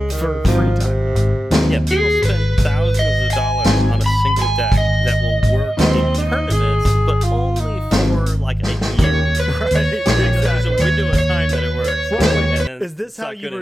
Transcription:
Already playing: fingered electric bass C#2, tenor saxophone G#3
0.10 tenor saxophone D#3, closed hi-hat
0.44 fingered electric bass G#1, clean electric guitar G#2 F#3 C4 D#4, tenor saxophone F3, kick, closed hi-hat
0.80 tenor saxophone C3, closed hi-hat
1.15 fingered electric bass G#1, closed hi-hat
1.51 fingered electric bass D#2, clean electric guitar G#2 F#3 C4 D#4, snare, closed hi-hat
1.87 closed hi-hat
1.91 electric slide guitar G#4
2.22 fingered electric bass G#1, electric slide guitar B4, closed hi-hat
2.58 fingered electric bass G#1, kick, closed hi-hat
2.94 closed hi-hat
2.99 electric slide guitar D#5
3.30 electric slide guitar G#5, closed hi-hat
3.64 fingered electric bass G#1, clean electric guitar G#2 F#3 C4 D#4, snare, closed hi-hat
4.00 closed hi-hat
4.06 electric slide guitar B5
4.36 snare, closed hi-hat
4.42 electric slide guitar G#5
4.72 fingered electric bass G#1, kick, closed hi-hat
4.77 electric slide guitar D#5
5.07 closed hi-hat
5.43 fingered electric bass G#1, kick, closed hi-hat
5.77 fingered electric bass D#2, clean electric guitar G#2 F#3 C4 D#4, tenor saxophone C4, snare, closed hi-hat
6.14 tenor saxophone D#4, closed hi-hat
6.49 fingered electric bass G#1, tenor saxophone G#4, closed hi-hat
6.85 fingered electric bass G#1, kick, closed hi-hat
7.21 tenor saxophone F4, closed hi-hat
7.56 tenor saxophone D#4, closed hi-hat
7.91 fingered electric bass G#1, clean electric guitar G#2 F#3 C4 D#4, snare, closed hi-hat
8.26 closed hi-hat
8.63 snare
8.81 snare
8.98 fingered electric bass D#2, clean electric guitar D#3 A#3 C#4 G4, kick, closed hi-hat
9.04 electric slide guitar C#5
9.35 closed hi-hat
9.40 electric slide guitar B4
9.71 fingered electric bass D#2, closed hi-hat
9.76 electric slide guitar C#5
10.05 fingered electric bass A#1, clean electric guitar D#3 A#3 C#4 G4, snare, closed hi-hat
10.10 electric slide guitar C#5
10.42 electric slide guitar B4, closed hi-hat
10.77 fingered electric bass D#2, snare, closed hi-hat
10.82 electric slide guitar C#5
11.13 fingered electric bass D#2, kick, closed hi-hat
11.18 electric slide guitar C#5
11.49 closed hi-hat
11.53 electric slide guitar B4
11.84 electric slide guitar C#5, closed hi-hat
12.18 fingered electric bass D#2, clean electric guitar D#3 A#3 C#4 G4, snare, closed hi-hat
12.23 electric slide guitar C#5
12.56 closed hi-hat
12.60 electric slide guitar B4

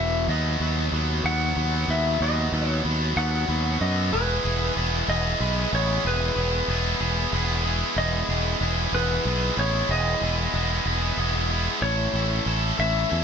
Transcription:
Already playing: fingered electric bass E1, distorted electric guitar E2 B2 E3, electric slide guitar E5
0.28 fingered electric bass D#2, distorted electric guitar B2 F#3 B3, electric slide guitar D#5
0.60 fingered electric bass D#2, distorted electric guitar B2 F#3 B3
0.92 fingered electric bass D#2, distorted electric guitar B2 F#3 B3
1.24 fingered electric bass D#2, distorted electric guitar B2 F#3 B3, electric slide guitar F#5
1.57 fingered electric bass D#2, distorted electric guitar B2 F#3 B3
1.88 fingered electric bass D#2, electric slide guitar E5
2.21 fingered electric bass D#2, distorted electric guitar B2 F#3 B3, electric slide guitar D#5
2.52 fingered electric bass D#2, distorted electric guitar B2 F#3 B3
2.67 electric slide guitar C#5
2.84 fingered electric bass D#2, distorted electric guitar B2 F#3 B3
3.16 fingered electric bass D#2, distorted electric guitar B2 F#3 B3, electric slide guitar F#5
3.49 fingered electric bass D#2, distorted electric guitar B2 F#3 B3
3.81 fingered electric bass F#2, electric slide guitar D#5
4.12 fingered electric bass E1, distorted electric guitar E3 G#3 B3 E4 G#4, electric slide guitar B4
4.44 fingered electric bass E1, distorted electric guitar B3 E4 G#4
4.76 fingered electric bass E1, distorted electric guitar G#3 B3 E4 G#4
5.08 fingered electric bass E1, distorted electric guitar B3 E4 G#4, electric slide guitar D#5
5.40 fingered electric bass B1, distorted electric guitar G#3 B3 E4 G#4
5.73 fingered electric bass A1, distorted electric guitar B3 E4 G#4, electric slide guitar C#5
6.04 fingered electric bass E1, distorted electric guitar E3 G#3 B3 E4 G#4, electric slide guitar B4
6.36 fingered electric bass E1, distorted electric guitar B3 E4 G#4
6.68 fingered electric bass E1, distorted electric guitar G#3 B3 E4 G#4
7.00 fingered electric bass E1, distorted electric guitar B3 E4 G#4
7.33 fingered electric bass E1, distorted electric guitar G#3 B3 E4 G#4
7.65 distorted electric guitar B3 E4 G#4
7.96 fingered electric bass E1, distorted electric guitar E3 G#3 B3 E4 G#4, electric slide guitar D#5
8.29 fingered electric bass E1, distorted electric guitar B3 E4 G#4
8.61 fingered electric bass E1, distorted electric guitar G#3 B3 E4 G#4
8.93 fingered electric bass E1, distorted electric guitar B3 E4 G#4, electric slide guitar B4
9.25 fingered electric bass B1, distorted electric guitar G#3 B3 E4 G#4
9.57 fingered electric bass A1, distorted electric guitar B3 E4 G#4, electric slide guitar C#5
9.89 fingered electric bass E1, distorted electric guitar E3 G#3 B3 E4 G#4, electric slide guitar D#5
10.21 fingered electric bass E1, distorted electric guitar B3 E4 G#4
10.54 fingered electric bass E1, distorted electric guitar G#3 B3 E4 G#4
10.86 fingered electric bass E1, distorted electric guitar B3 E4 G#4
11.17 fingered electric bass E1, distorted electric guitar G#3 B3 E4 G#4
11.50 distorted electric guitar B3 E4 G#4
11.82 fingered electric bass A1, distorted electric guitar A2 E3 A3 C#4 E4 A4, electric slide guitar C#5
12.14 fingered electric bass A1, distorted electric guitar A3 C#4 E4 A4
12.46 fingered electric bass A1, distorted electric guitar A3 C#4 E4 A4
12.78 fingered electric bass A1, distorted electric guitar A3 C#4 E4 A4, electric slide guitar E5
13.10 fingered electric bass E2, distorted electric guitar A3 C#4 E4 A4

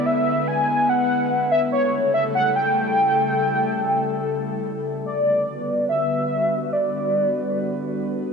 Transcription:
Already playing: ambient pad D3 G#3 B3 E4 B4
0.06 soft synth lead E5
0.48 soft synth lead G#5
0.89 soft synth lead F#5
1.52 soft synth lead E5
1.72 ambient pad C#3 G3 A3 A4, soft synth lead C#5
2.14 soft synth lead E5
2.35 soft synth lead F#5
2.56 soft synth lead G5
5.06 ambient pad D3 G3 B3 F#4 B4, soft synth lead D5
5.89 soft synth lead E5
6.73 soft synth lead D5

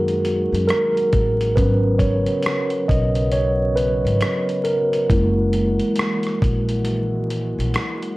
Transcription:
Already playing: upright bass F#2, ambient pad D#3 F#3 G#3 F#4, tine electric piano F#3 G#3 A#3 D#4 F#4 A#4
0.08 closed hi-hat
0.25 closed hi-hat
0.52 upright bass F#2, closed hi-hat
0.68 tine electric piano A#4, cross-stick, closed hi-hat
0.97 closed hi-hat
1.12 upright bass A1, kick, closed hi-hat
1.41 closed hi-hat
1.55 upright bass G#1, ambient pad C#3 B3, tine electric piano F#3 B3 C#4 A#4 B4, kick, closed hi-hat
1.99 tine electric piano C#5, kick, closed hi-hat
2.27 closed hi-hat
2.43 cross-stick, closed hi-hat
2.70 closed hi-hat
2.88 upright bass B1, tine electric piano D#5, kick, closed hi-hat
3.15 closed hi-hat
3.32 tine electric piano C#5, closed hi-hat
3.76 tine electric piano B4, closed hi-hat
4.05 upright bass G#1, closed hi-hat
4.21 cross-stick, closed hi-hat
4.49 closed hi-hat
4.64 tine electric piano A#4, closed hi-hat
4.93 closed hi-hat
5.09 upright bass F#1, ambient pad E3 G#3, tine electric piano G#3 A#3 E4, kick, closed hi-hat
5.53 closed hi-hat
5.80 closed hi-hat
5.96 cross-stick, closed hi-hat
6.23 cross-stick, closed hi-hat
6.42 upright bass A#1, kick, closed hi-hat
6.69 closed hi-hat
6.85 closed hi-hat
7.30 closed hi-hat
7.58 upright bass A#1, closed hi-hat
7.74 cross-stick, closed hi-hat
8.02 closed hi-hat

